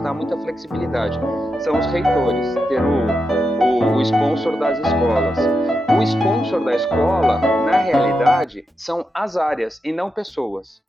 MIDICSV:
0, 0, Header, 1, 2, 480
1, 0, Start_track
1, 0, Key_signature, 3, "major"
1, 0, Tempo, 516796
1, 1619, Time_signature, 4, 2, 24, 8
1, 7837, End_track
2, 0, Start_track
2, 0, Title_t, "Upright piano"
2, 0, Program_c, 0, 0
2, 0, Note_on_c, 0, 33, 49
2, 0, Note_on_c, 0, 45, 63
2, 0, Note_on_c, 0, 69, 59
2, 107, Note_off_c, 0, 33, 0
2, 108, Note_off_c, 0, 45, 0
2, 185, Note_on_c, 0, 57, 31
2, 194, Note_on_c, 0, 64, 36
2, 195, Note_on_c, 0, 61, 31
2, 447, Note_off_c, 0, 57, 0
2, 454, Note_off_c, 0, 61, 0
2, 454, Note_off_c, 0, 64, 0
2, 656, Note_on_c, 0, 28, 47
2, 656, Note_on_c, 0, 40, 55
2, 927, Note_off_c, 0, 69, 0
2, 946, Note_on_c, 0, 74, 57
2, 1065, Note_off_c, 0, 40, 0
2, 1066, Note_off_c, 0, 28, 0
2, 1107, Note_off_c, 0, 74, 0
2, 1127, Note_on_c, 0, 57, 35
2, 1132, Note_on_c, 0, 61, 41
2, 1133, Note_on_c, 0, 64, 45
2, 1135, Note_on_c, 0, 73, 55
2, 1140, Note_on_c, 0, 69, 40
2, 1385, Note_off_c, 0, 73, 0
2, 1394, Note_off_c, 0, 57, 0
2, 1398, Note_off_c, 0, 61, 0
2, 1412, Note_off_c, 0, 69, 0
2, 1414, Note_off_c, 0, 64, 0
2, 1421, Note_on_c, 0, 74, 62
2, 1585, Note_off_c, 0, 74, 0
2, 1607, Note_on_c, 0, 38, 68
2, 1613, Note_on_c, 0, 76, 84
2, 1865, Note_off_c, 0, 76, 0
2, 1899, Note_on_c, 0, 78, 85
2, 1909, Note_on_c, 0, 71, 59
2, 1909, Note_on_c, 0, 74, 60
2, 2021, Note_off_c, 0, 38, 0
2, 2092, Note_on_c, 0, 54, 41
2, 2093, Note_on_c, 0, 59, 45
2, 2100, Note_on_c, 0, 66, 49
2, 2313, Note_off_c, 0, 78, 0
2, 2357, Note_off_c, 0, 71, 0
2, 2357, Note_off_c, 0, 74, 0
2, 2358, Note_off_c, 0, 54, 0
2, 2359, Note_off_c, 0, 59, 0
2, 2364, Note_off_c, 0, 66, 0
2, 2379, Note_on_c, 0, 73, 81
2, 2544, Note_off_c, 0, 73, 0
2, 2570, Note_on_c, 0, 40, 73
2, 2579, Note_on_c, 0, 74, 60
2, 2587, Note_on_c, 0, 68, 55
2, 2587, Note_on_c, 0, 71, 48
2, 2592, Note_on_c, 0, 56, 50
2, 2829, Note_off_c, 0, 74, 0
2, 2853, Note_off_c, 0, 56, 0
2, 2856, Note_off_c, 0, 68, 0
2, 2857, Note_off_c, 0, 71, 0
2, 2865, Note_on_c, 0, 76, 83
2, 2983, Note_off_c, 0, 40, 0
2, 3027, Note_off_c, 0, 76, 0
2, 3053, Note_on_c, 0, 56, 42
2, 3056, Note_on_c, 0, 59, 42
2, 3058, Note_on_c, 0, 74, 92
2, 3063, Note_on_c, 0, 64, 47
2, 3070, Note_on_c, 0, 68, 57
2, 3071, Note_on_c, 0, 71, 61
2, 3308, Note_off_c, 0, 74, 0
2, 3319, Note_off_c, 0, 56, 0
2, 3321, Note_off_c, 0, 59, 0
2, 3326, Note_off_c, 0, 64, 0
2, 3338, Note_off_c, 0, 68, 0
2, 3339, Note_off_c, 0, 71, 0
2, 3349, Note_on_c, 0, 78, 88
2, 3510, Note_off_c, 0, 78, 0
2, 3534, Note_on_c, 0, 45, 82
2, 3538, Note_on_c, 0, 76, 64
2, 3544, Note_on_c, 0, 69, 55
2, 3547, Note_on_c, 0, 73, 50
2, 3549, Note_on_c, 0, 61, 45
2, 3788, Note_off_c, 0, 76, 0
2, 3811, Note_off_c, 0, 61, 0
2, 3815, Note_off_c, 0, 69, 0
2, 3816, Note_off_c, 0, 73, 0
2, 3835, Note_on_c, 0, 78, 86
2, 3945, Note_off_c, 0, 45, 0
2, 4019, Note_on_c, 0, 57, 47
2, 4022, Note_on_c, 0, 61, 41
2, 4027, Note_on_c, 0, 64, 44
2, 4242, Note_off_c, 0, 78, 0
2, 4283, Note_off_c, 0, 57, 0
2, 4286, Note_off_c, 0, 61, 0
2, 4289, Note_off_c, 0, 64, 0
2, 4314, Note_on_c, 0, 76, 84
2, 4472, Note_off_c, 0, 76, 0
2, 4489, Note_on_c, 0, 40, 72
2, 4500, Note_on_c, 0, 80, 89
2, 4508, Note_on_c, 0, 74, 66
2, 4509, Note_on_c, 0, 76, 72
2, 4512, Note_on_c, 0, 56, 40
2, 4749, Note_off_c, 0, 80, 0
2, 4773, Note_off_c, 0, 56, 0
2, 4776, Note_off_c, 0, 76, 0
2, 4777, Note_off_c, 0, 74, 0
2, 4790, Note_on_c, 0, 76, 86
2, 4901, Note_off_c, 0, 40, 0
2, 4950, Note_off_c, 0, 76, 0
2, 4984, Note_on_c, 0, 59, 53
2, 4988, Note_on_c, 0, 62, 50
2, 4988, Note_on_c, 0, 64, 54
2, 4990, Note_on_c, 0, 74, 83
2, 5000, Note_on_c, 0, 68, 68
2, 5002, Note_on_c, 0, 71, 58
2, 5234, Note_off_c, 0, 74, 0
2, 5246, Note_off_c, 0, 59, 0
2, 5249, Note_off_c, 0, 62, 0
2, 5250, Note_off_c, 0, 64, 0
2, 5263, Note_off_c, 0, 68, 0
2, 5264, Note_off_c, 0, 71, 0
2, 5283, Note_on_c, 0, 76, 87
2, 5437, Note_off_c, 0, 76, 0
2, 5464, Note_on_c, 0, 45, 89
2, 5469, Note_on_c, 0, 78, 93
2, 5486, Note_on_c, 0, 61, 52
2, 5713, Note_off_c, 0, 78, 0
2, 5742, Note_off_c, 0, 61, 0
2, 5765, Note_on_c, 0, 80, 99
2, 5869, Note_off_c, 0, 45, 0
2, 5944, Note_on_c, 0, 57, 50
2, 5945, Note_on_c, 0, 61, 40
2, 5948, Note_on_c, 0, 64, 48
2, 6166, Note_off_c, 0, 80, 0
2, 6205, Note_off_c, 0, 57, 0
2, 6206, Note_off_c, 0, 61, 0
2, 6208, Note_off_c, 0, 64, 0
2, 6245, Note_on_c, 0, 74, 94
2, 6398, Note_off_c, 0, 74, 0
2, 6419, Note_on_c, 0, 40, 69
2, 6423, Note_on_c, 0, 76, 68
2, 6435, Note_on_c, 0, 73, 57
2, 6438, Note_on_c, 0, 69, 55
2, 6669, Note_off_c, 0, 76, 0
2, 6698, Note_off_c, 0, 73, 0
2, 6700, Note_off_c, 0, 69, 0
2, 6713, Note_on_c, 0, 78, 85
2, 6825, Note_off_c, 0, 40, 0
2, 6870, Note_off_c, 0, 78, 0
2, 6889, Note_on_c, 0, 57, 54
2, 6893, Note_on_c, 0, 61, 51
2, 6896, Note_on_c, 0, 64, 57
2, 6896, Note_on_c, 0, 76, 94
2, 6906, Note_on_c, 0, 69, 75
2, 6906, Note_on_c, 0, 73, 75
2, 7144, Note_off_c, 0, 76, 0
2, 7154, Note_off_c, 0, 57, 0
2, 7157, Note_off_c, 0, 61, 0
2, 7159, Note_off_c, 0, 64, 0
2, 7173, Note_off_c, 0, 69, 0
2, 7173, Note_off_c, 0, 73, 0
2, 7174, Note_on_c, 0, 78, 95
2, 7338, Note_off_c, 0, 78, 0
2, 7361, Note_on_c, 0, 49, 85
2, 7372, Note_on_c, 0, 77, 105
2, 7375, Note_on_c, 0, 73, 76
2, 7376, Note_on_c, 0, 71, 77
2, 7387, Note_on_c, 0, 65, 55
2, 7621, Note_off_c, 0, 77, 0
2, 7646, Note_off_c, 0, 73, 0
2, 7647, Note_off_c, 0, 65, 0
2, 7647, Note_off_c, 0, 71, 0
2, 7672, Note_on_c, 0, 78, 106
2, 7774, Note_off_c, 0, 49, 0
2, 7837, Note_off_c, 0, 78, 0
2, 7837, End_track
0, 0, End_of_file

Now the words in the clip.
dá muita flexibilidade. São os reitores, ter o, o, o sponsor das escolas. O sponsor Sim. da escola, na realidade, são as áreas e não pessoas.